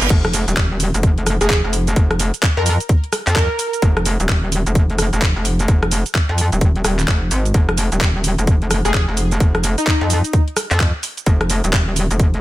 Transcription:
Already playing: reverse cymbal
0.01 G1, closed hi-hat, cabasa
0.10 F1, kick, closed hi-hat, crash, impact, cabasa
0.25 cross-stick, closed hi-hat
0.34 open hi-hat, cabasa
0.48 D#1, closed hi-hat, cabasa
0.57 kick, clap, closed hi-hat, cabasa
0.80 open hi-hat, cabasa
0.94 F1, closed hi-hat, cabasa
1.03 kick, closed hi-hat, cabasa
1.18 closed hi-hat
1.26 cross-stick, open hi-hat, cabasa
1.41 F1 G#4, closed hi-hat, cabasa
1.50 G#4, kick, clap, closed hi-hat, cabasa
1.64 F1
1.73 open hi-hat, cabasa
1.87 closed hi-hat, cabasa
1.96 F1, kick, closed hi-hat, cabasa
2.11 cross-stick, closed hi-hat
2.19 open hi-hat, cabasa
2.34 closed hi-hat, cabasa
2.43 kick, clap, closed hi-hat, cabasa
2.57 F2 A#4
2.66 A#4, open hi-hat, cabasa
2.80 closed hi-hat, cabasa
2.89 kick, closed hi-hat, cabasa
3.04 closed hi-hat
3.13 cross-stick, open hi-hat, cabasa
3.27 F2, clap, closed hi-hat, cabasa
3.36 A#4, kick, clap, open hi-hat, cabasa
3.59 open hi-hat, cabasa
3.73 closed hi-hat, cabasa
3.82 F1, kick, closed hi-hat, cabasa
3.97 cross-stick, closed hi-hat
4.06 open hi-hat, cabasa
4.20 D#1, closed hi-hat, cabasa
4.29 kick, clap, closed hi-hat, cabasa
4.52 open hi-hat, cabasa
4.66 F1, closed hi-hat, cabasa
4.75 kick, closed hi-hat, cabasa
4.90 closed hi-hat
4.99 cross-stick, open hi-hat, cabasa
5.13 F1, closed hi-hat, cabasa
5.22 kick, clap, closed hi-hat, cabasa
5.36 F1
5.45 open hi-hat, cabasa
5.59 closed hi-hat, cabasa
5.68 F1, kick, closed hi-hat, cabasa
5.83 cross-stick, closed hi-hat
5.91 open hi-hat, cabasa
6.06 closed hi-hat, cabasa
6.15 kick, clap, closed hi-hat, cabasa
6.29 F2
6.38 open hi-hat, cabasa
6.52 D#1, closed hi-hat, cabasa
6.61 kick, closed hi-hat, cabasa
6.76 closed hi-hat
6.84 D#1, cross-stick, open hi-hat, cabasa
6.99 clap, closed hi-hat, cabasa
7.08 F1, kick, clap, open hi-hat, cabasa
7.31 G#1, open hi-hat, cabasa
7.45 closed hi-hat, cabasa
7.54 F1, kick, closed hi-hat, cabasa
7.69 cross-stick, closed hi-hat
7.78 open hi-hat, cabasa
7.92 D#1, closed hi-hat, cabasa
8.01 kick, clap, closed hi-hat, cabasa
8.24 open hi-hat, cabasa
8.38 F1, closed hi-hat, cabasa
8.47 kick, closed hi-hat, cabasa
8.62 closed hi-hat
8.71 cross-stick, open hi-hat, cabasa
8.85 F1 G#4, closed hi-hat, cabasa
8.94 G#4, kick, clap, closed hi-hat, cabasa
9.08 F1
9.17 open hi-hat, cabasa
9.31 closed hi-hat, cabasa
9.40 F1, kick, closed hi-hat, cabasa
9.55 cross-stick, closed hi-hat
9.64 open hi-hat, cabasa
9.78 D#4, closed hi-hat, cabasa
9.87 kick, clap, closed hi-hat
10.01 F2
10.10 open hi-hat, cabasa
10.24 closed hi-hat, cabasa
10.33 kick, closed hi-hat, cabasa
10.48 closed hi-hat
10.57 cross-stick, open hi-hat, cabasa
10.71 F2, clap, closed hi-hat, cabasa
10.80 kick, clap, open hi-hat, cabasa
11.03 open hi-hat, cabasa
11.17 closed hi-hat, cabasa
11.26 F1, kick, closed hi-hat, cabasa
11.41 cross-stick, closed hi-hat
11.50 open hi-hat, cabasa
11.64 D#1, closed hi-hat, cabasa
11.73 kick, clap, closed hi-hat, cabasa
11.96 open hi-hat, cabasa
12.11 F1, closed hi-hat, cabasa
12.20 kick, closed hi-hat, cabasa
12.34 closed hi-hat

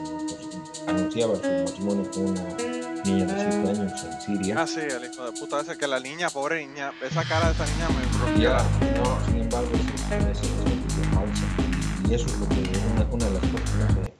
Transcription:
Already playing: B4 A#5
0.05 E4, shaker
0.19 shaker
0.28 shaker
0.42 shaker
0.51 shaker
0.65 shaker
0.74 shaker
0.88 D#4, shaker
0.97 shaker
1.11 shaker
1.19 F#5, shaker
1.34 shaker
1.43 C#4, shaker
1.58 shaker
1.67 shaker
1.81 shaker
1.90 shaker
2.04 shaker
2.13 shaker
2.27 shaker
2.36 shaker
2.50 shaker
2.58 B3, shaker
2.73 shaker
2.82 shaker
2.96 shaker
3.05 shaker
3.19 shaker
3.28 G#3, shaker
3.42 shaker
3.51 shaker
3.65 shaker
3.74 shaker
3.88 shaker
3.97 shaker
4.11 shaker
4.20 shaker
4.34 shaker
4.43 shaker
4.57 shaker
4.66 shaker
4.80 shaker
4.90 shaker
5.04 shaker
5.13 shaker
5.27 shaker
5.36 shaker
5.50 shaker
5.59 shaker
5.73 shaker
5.82 shaker
5.96 shaker
6.05 shaker
6.19 shaker
6.28 shaker
6.42 shaker
6.51 reverse cymbal
7.11 high tom
7.20 mid tom
7.34 mid tom
7.43 G#1, kick, downlifter, shaker
7.57 shaker
7.66 open hi-hat, shaker
7.80 F#1, shaker
7.89 kick, snare, shaker
8.03 G#1, finger snap, open hi-hat, shaker
8.12 open hi-hat, shaker
8.26 D#4, shaker
8.35 kick, shaker
8.49 G#1, shaker
8.59 open hi-hat, shaker
8.73 shaker
8.82 C#4, kick, snare, shaker
8.96 G#1, finger snap, shaker
9.05 finger snap, open hi-hat, shaker
9.19 shaker
9.28 kick, shaker
9.42 shaker
9.51 B1, open hi-hat, shaker
9.65 shaker
9.74 G#1, kick, snare, shaker
9.88 finger snap, shaker
9.97 G#1, open hi-hat, shaker
10.11 G#3, shaker
10.20 G#3, kick, shaker
10.34 G#1, shaker
10.43 snare, open hi-hat, shaker
10.57 shaker
10.66 kick, snare, shaker
10.80 G#1, shaker
10.89 open hi-hat, shaker
11.03 finger snap, shaker
11.12 G#1, kick, shaker
11.27 shaker
11.36 open hi-hat, shaker
11.49 F#1, shaker
11.59 kick, snare, shaker
11.73 G#1, finger snap, open hi-hat, shaker
11.82 open hi-hat, shaker
11.96 shaker
12.05 kick, shaker
12.19 G#1, shaker
12.28 open hi-hat, shaker
12.42 shaker
12.51 kick, snare, shaker
12.65 G#1, finger snap, shaker
12.74 finger snap, open hi-hat, shaker
12.88 shaker
12.97 kick, shaker
13.11 shaker
13.20 B1, open hi-hat, shaker
13.34 shaker
13.43 G#1, kick, snare, shaker
13.57 finger snap, shaker
13.66 G#1, open hi-hat, shaker
13.81 shaker
13.89 kick, shaker
14.03 G#1

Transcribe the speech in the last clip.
pues, anunciaba su matrimonio con una niña de 7 años en Siria. Ah, sí, el hijo de puta ese que la niña, pobre niña, esa cara de esa niña me rompió el Ya, alma. no, sin embargo, es, es, es noticia falsa y, y eso es lo que una, una de las cosas que me hace,